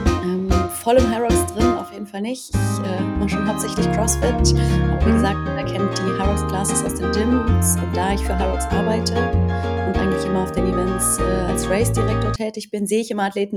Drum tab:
SD |o--o--o-o-o-----|----------------|----------------|----------------|
BD |o--o--o-o-o-----|----------------|----------------|----------------|

SD |----------------|
BD |----------------|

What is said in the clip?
Ähm, voll im High Rocks drin auf jeden Fall nicht. Ich äh, mache schon hauptsächlich CrossFit, aber wie mhm. gesagt, jeder kennt die High Rocks Classes aus den Gyms und da ich für High Rocks arbeite und eigentlich immer auf den Events äh, als Race-Direktor tätig bin, sehe ich immer Athleten